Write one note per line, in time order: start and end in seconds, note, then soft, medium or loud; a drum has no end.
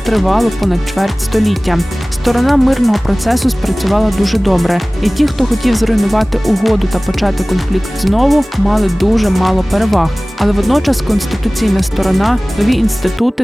0.00 5.24 F#4 medium
0.00 1.52 C#5 medium
0.00 3.38 A5 medium
0.00 1.52 C#6 medium
0.05 0.38 F#1 loud
0.05 0.37 A3 medium
0.05 0.37 C#4 medium
0.05 0.37 F#4 medium
0.05 closed hi-hat medium
0.05 shaker soft
0.16 kick loud
0.16 clap loud
0.16 closed hi-hat medium
0.16 shaker soft
0.28 closed hi-hat soft
0.40 0.72 F#1 medium
0.40 0.53 A3 medium
0.40 0.53 C#4 medium
0.40 0.53 F#4 medium
0.40 open hi-hat loud
0.40 shaker medium
0.51 closed hi-hat medium
0.51 shaker soft
0.63 kick loud
0.63 closed hi-hat medium
0.63 shaker soft
0.75 0.85 F#1 loud
0.75 0.88 A3 medium
0.75 0.88 C#4 medium
0.75 0.88 A4 medium
0.75 closed hi-hat soft
0.86 open hi-hat loud
0.86 shaker medium
0.98 closed hi-hat medium
0.98 shaker medium
1.09 kick loud
1.09 clap loud
1.09 closed hi-hat medium
1.09 shaker soft
1.21 1.54 F#2 loud
1.21 1.34 A3 loud
1.21 1.34 C#4 medium
1.21 1.34 F#4 loud
1.33 open hi-hat loud
1.33 shaker medium
1.45 closed hi-hat medium
1.45 shaker soft
1.56 1.89 D2 loud
1.56 1.77 D3 medium
1.56 1.77 F#3 medium
1.56 1.77 A3 medium
1.56 1.77 B3 medium
1.56 1.77 F#4 medium
1.56 3.40 B4 medium
1.56 kick loud
1.56 closed hi-hat medium
1.56 shaker soft
1.68 closed hi-hat soft
1.79 open hi-hat loud
1.79 shaker medium
1.91 2.24 D2 loud
1.91 2.23 D3 medium
1.91 2.23 F#3 medium
1.91 2.23 A3 medium
1.91 2.23 B3 medium
1.91 2.23 F#4 medium
1.91 closed hi-hat medium
1.91 shaker soft
2.03 kick loud
2.03 clap loud
2.03 closed hi-hat medium
2.03 shaker soft
2.14 closed hi-hat soft
2.26 2.58 D2 medium
2.26 2.39 D3 medium
2.26 2.39 F#3 medium
2.26 2.39 A3 medium
2.26 2.39 B3 medium
2.26 2.39 F#4 medium
2.26 open hi-hat loud
2.26 shaker medium
2.37 closed hi-hat medium
2.37 shaker soft
2.49 kick loud
2.49 closed hi-hat medium
2.49 shaker soft
2.61 2.72 D2 loud
2.61 2.74 D3 medium
2.61 2.74 F#3 medium
2.61 2.74 A3 medium
2.61 2.74 B3 medium
2.61 2.74 B4 loud
2.61 closed hi-hat soft
2.72 open hi-hat loud
2.72 shaker medium
2.84 closed hi-hat medium
2.84 shaker soft
2.96 kick loud
2.96 clap loud
2.96 closed hi-hat medium
2.96 shaker soft
3.07 3.40 D2 medium
3.07 3.20 D3 loud
3.07 3.20 F#3 medium
3.07 3.20 A3 medium
3.07 3.20 B3 medium
3.07 3.20 F#4 loud
3.19 open hi-hat loud
3.19 shaker medium
3.31 closed hi-hat medium
3.31 shaker soft
3.42 3.75 B1 loud
3.42 3.63 D3 medium
3.42 3.63 F#3 medium
3.42 3.63 B3 medium
3.42 3.63 C#4 medium
3.42 3.63 F#4 loud
3.42 3.63 F#4 medium
3.42 5.26 C#5 medium
3.42 5.26 B5 medium
3.42 kick loud
3.42 closed hi-hat medium
3.42 shaker soft
3.54 closed hi-hat soft
3.65 open hi-hat loud
3.65 shaker medium
3.77 4.10 B1 loud
3.77 4.09 D3 medium
3.77 4.09 F#3 medium
3.77 4.09 B3 medium
3.77 4.09 C#4 medium
3.77 4.09 F#4 medium
3.77 closed hi-hat medium
3.77 shaker soft
3.88 kick loud
3.88 clap loud
3.88 closed hi-hat medium
3.88 shaker soft
4.00 closed hi-hat soft
4.12 4.44 B1 medium
4.12 4.25 D3 medium
4.12 4.25 F#3 medium
4.12 4.25 B3 medium
4.12 4.25 C#4 medium
4.12 4.25 F#4 medium
4.12 open hi-hat loud
4.12 shaker medium
4.24 closed hi-hat medium
4.24 shaker soft
4.35 kick loud
4.35 closed hi-hat medium
4.35 shaker soft
4.47 4.58 B1 loud
4.47 4.60 D3 medium
4.47 4.60 F#3 medium
4.47 4.60 B3 medium
4.47 4.60 C#4 medium
4.47 4.60 A4 medium
4.47 closed hi-hat soft
4.58 open hi-hat loud
4.58 shaker medium
4.70 closed hi-hat medium
4.70 shaker soft
4.82 kick loud
4.82 clap loud
4.82 closed hi-hat medium
4.82 shaker soft
4.93 5.26 B1 loud
4.93 5.06 D3 loud
4.93 5.06 F#3 medium
4.93 5.06 B3 medium
4.93 5.06 C#4 medium
4.93 5.06 F#4 loud
4.93 closed hi-hat soft
5.05 open hi-hat loud
5.05 shaker medium
5.17 closed hi-hat medium
5.17 shaker soft
5.28 5.61 F#1 loud
5.28 5.49 A3 medium
5.28 5.49 C#4 medium
5.28 5.49 F#4 medium
5.28 8.97 F#4 medium
5.28 5.49 F#4 medium
5.28 8.97 C#5 medium
5.28 10.82 A5 medium
5.28 8.97 C#6 medium
5.28 kick loud
5.28 closed hi-hat medium
5.28 crash medium
5.28 shaker soft
5.40 closed hi-hat soft
5.51 open hi-hat loud
5.51 shaker medium
5.63 5.96 F#1 loud
5.63 5.95 A3 medium
5.63 5.95 C#4 medium
5.63 5.95 F#4 medium
5.63 closed hi-hat medium
5.63 shaker soft
5.75 kick loud
5.75 clap loud
5.75 closed hi-hat medium
5.75 shaker soft
5.86 closed hi-hat soft
5.98 6.30 F#1 loud
5.98 6.11 A3 medium
5.98 6.11 C#4 medium
5.98 6.11 F#4 medium
5.98 open hi-hat loud
5.98 shaker medium
6.09 closed hi-hat medium
6.09 shaker soft
6.21 kick loud
6.21 closed hi-hat medium
6.21 shaker soft
6.33 6.44 F#1 loud
6.33 6.46 A3 medium
6.33 6.46 C#4 medium
6.33 6.46 A4 loud
6.33 6.46 A4 medium
6.33 closed hi-hat soft
6.44 open hi-hat loud
6.44 shaker medium
6.56 closed hi-hat medium
6.56 shaker soft
6.68 kick loud
6.68 clap loud
6.68 closed hi-hat medium
6.68 shaker soft
6.79 7.12 F#1 loud
6.79 6.92 A3 loud
6.79 6.92 C#4 medium
6.79 6.92 F#4 loud
6.91 open hi-hat loud
6.91 shaker medium
7.03 closed hi-hat medium
7.03 shaker soft
7.14 7.47 F#1 loud
7.14 7.35 A3 medium
7.14 7.35 C#4 medium
7.14 7.35 F#4 loud
7.14 7.35 F#4 medium
7.14 kick loud
7.14 closed hi-hat medium
7.14 shaker soft
7.26 closed hi-hat soft
7.37 open hi-hat loud
7.37 shaker medium
7.49 7.82 F#1 loud
7.49 7.81 A3 medium
7.49 7.81 C#4 medium
7.49 7.81 F#4 medium
7.49 closed hi-hat medium
7.49 shaker soft
7.61 kick loud
7.61 clap loud
7.61 closed hi-hat medium
7.61 shaker soft
7.72 closed hi-hat soft
7.84 8.17 F#1 loud
7.84 7.97 A3 medium
7.84 7.97 C#4 medium
7.84 7.97 F#4 medium
7.84 open hi-hat loud
7.84 shaker medium
7.96 closed hi-hat medium
7.96 shaker soft
8.07 kick loud
8.07 closed hi-hat medium
8.07 shaker soft
8.19 8.30 F#1 loud
8.19 8.32 A3 medium
8.19 8.32 C#4 medium
8.19 8.32 A4 medium
8.19 closed hi-hat soft
8.30 open hi-hat loud
8.30 shaker medium
8.42 closed hi-hat medium
8.42 shaker soft
8.54 kick loud
8.54 clap loud
8.54 closed hi-hat medium
8.54 shaker soft
8.65 8.98 F#1 loud
8.65 8.78 A3 loud
8.65 8.78 C#4 medium
8.65 8.78 F#4 loud
8.65 8.79 F#4 loud
8.77 open hi-hat loud
8.77 shaker medium
8.89 closed hi-hat medium
8.89 shaker soft
9.00 9.33 D2 loud
9.00 9.21 D3 medium
9.00 9.21 F#3 medium
9.00 9.21 A3 medium
9.00 9.21 B3 medium
9.00 9.21 F#4 medium
9.00 13.18 F#4 medium
9.00 10.84 B4 medium
9.00 10.84 D6 medium
9.00 kick loud
9.00 closed hi-hat medium
9.00 shaker soft
9.12 closed hi-hat soft
9.24 open hi-hat loud
9.24 shaker medium
9.35 9.68 D2 loud
9.35 9.67 D3 medium
9.35 9.67 F#3 medium
9.35 9.67 A3 medium
9.35 9.67 B3 medium
9.35 9.67 F#4 medium
9.35 closed hi-hat medium
9.35 shaker soft
9.47 kick loud
9.47 clap loud
9.47 closed hi-hat medium
9.47 shaker soft
9.58 closed hi-hat soft
9.70 10.03 D2 loud
9.70 9.83 D3 medium
9.70 9.83 F#3 medium
9.70 9.83 A3 medium
9.70 9.83 B3 medium
9.70 9.83 F#4 medium
9.70 open hi-hat loud
9.70 shaker medium
9.82 closed hi-hat medium
9.82 shaker soft
9.93 kick loud
9.93 closed hi-hat medium
9.93 shaker soft
10.05 10.16 D2 loud
10.05 10.18 D3 medium
10.05 10.18 F#3 medium
10.05 10.18 A3 medium
10.05 10.18 B3 medium
10.05 10.18 B4 medium
10.05 closed hi-hat soft
10.17 open hi-hat loud
10.17 shaker medium
10.28 closed hi-hat medium
10.28 shaker soft
10.40 kick loud
10.40 clap loud
10.40 closed hi-hat medium
10.40 shaker soft
10.51 10.84 D2 medium
10.51 10.64 D3 loud
10.51 10.64 F#3 medium
10.51 10.65 A3 medium
10.51 10.65 B3 medium
10.51 10.64 F#4 loud
10.51 10.65 F#4 loud
10.63 open hi-hat loud
10.63 shaker medium
10.75 closed hi-hat medium
10.75 shaker soft
10.86 11.19 B1 loud
10.86 11.07 D3 medium
10.86 11.07 F#3 medium
10.86 11.07 B3 medium
10.86 11.07 C#4 medium
10.86 13.18 C#4 medium
10.86 11.07 F#4 medium
10.86 11.07 F#4 loud
10.86 12.70 B5 medium
10.86 12.70 D6 medium
10.86 kick loud
10.86 closed hi-hat medium
10.86 shaker soft
10.98 closed hi-hat soft
11.10 open hi-hat loud
11.10 shaker medium
11.21 11.54 B1 loud
11.21 11.53 D3 medium
11.21 11.53 F#3 medium
11.21 11.53 B3 medium
11.21 11.53 C#4 medium
11.21 11.53 F#4 medium
11.21 closed hi-hat medium
11.21 shaker soft
11.33 kick loud
11.33 clap loud
11.33 closed hi-hat medium
11.33 shaker soft
11.44 closed hi-hat soft
11.56 11.89 B1 loud
11.56 11.69 D3 medium
11.56 11.69 F#3 medium
11.56 11.69 B3 medium
11.56 11.69 C#4 medium
11.56 11.69 F#4 medium
11.56 open hi-hat loud
11.56 shaker medium
11.68 closed hi-hat medium
11.68 shaker soft
11.79 kick loud
11.79 closed hi-hat medium
11.79 shaker soft
11.91 12.00 B1 loud
11.91 12.00 D3 medium
11.91 12.00 F#3 medium
11.91 12.00 B3 medium
11.91 12.00 C#4 medium
11.91 12.00 A4 medium
11.91 closed hi-hat soft
12.02 12.35 B1 medium
12.02 12.16 D3 medium
12.02 12.16 F#3 medium
12.02 12.16 B3 medium
12.02 12.16 C#4 medium
12.02 12.16 F#4 medium
12.02 open hi-hat loud
12.02 shaker medium
12.14 closed hi-hat medium
12.14 shaker soft
12.26 kick loud
12.26 clap loud
12.26 closed hi-hat medium
12.26 shaker soft
12.37 12.47 B1 medium
12.37 12.47 D3 medium
12.37 12.47 F#3 medium
12.37 12.47 B3 medium
12.37 12.47 C#4 medium
12.37 12.47 G#4 loud
12.37 closed hi-hat soft
12.49 12.70 B1 loud
12.49 12.69 D3 medium
12.49 12.69 F#3 medium
12.49 12.69 B3 medium
12.49 12.69 C#4 medium
12.49 12.69 E4 medium
12.49 open hi-hat loud
12.49 shaker medium
12.61 closed hi-hat medium
12.61 shaker soft
12.72 13.05 F#1 loud
12.72 12.93 A3 medium
12.72 12.93 C#4 medium
12.72 12.93 F#4 medium
12.72 12.93 F#4 loud
12.72 13.18 A5 medium
12.72 13.18 C#6 medium
12.72 kick loud
12.72 closed hi-hat medium
12.72 shaker soft
12.84 closed hi-hat soft
12.96 open hi-hat loud
12.96 shaker medium
13.07 13.18 F#1 loud
13.07 13.18 A3 medium
13.07 13.18 C#4 medium
13.07 13.18 F#4 medium
13.07 closed hi-hat medium
13.07 shaker soft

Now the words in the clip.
тривало понад чверть століття. Сторона мирного процесу спрацювала дуже добре, і ті, хто хотів зруйнувати угоду та почати конфлікт знову, мали дуже мало переваг. Але водночас конституційна сторона, нові інститути